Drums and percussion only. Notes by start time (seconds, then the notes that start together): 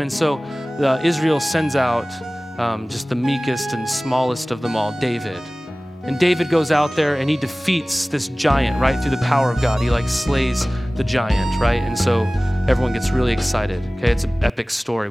8.50 kick, closed hi-hat
8.85 kick, closed hi-hat
9.21 cross-stick, closed hi-hat
9.57 closed hi-hat
9.91 kick, closed hi-hat
10.26 closed hi-hat
10.60 cross-stick, closed hi-hat
10.95 closed hi-hat
11.30 kick, closed hi-hat
11.65 kick, closed hi-hat
11.99 cross-stick, closed hi-hat
12.33 closed hi-hat
12.68 kick, closed hi-hat
13.03 closed hi-hat
13.37 cross-stick, closed hi-hat
13.72 closed hi-hat
14.06 kick, closed hi-hat
14.41 kick, closed hi-hat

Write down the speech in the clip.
And so uh, Israel sends out um, just the meekest and smallest of them all, David. And David goes out there and he defeats this giant, right, through the power of God. He like slays the giant, right? And so everyone gets really excited. Okay, it's an epic story.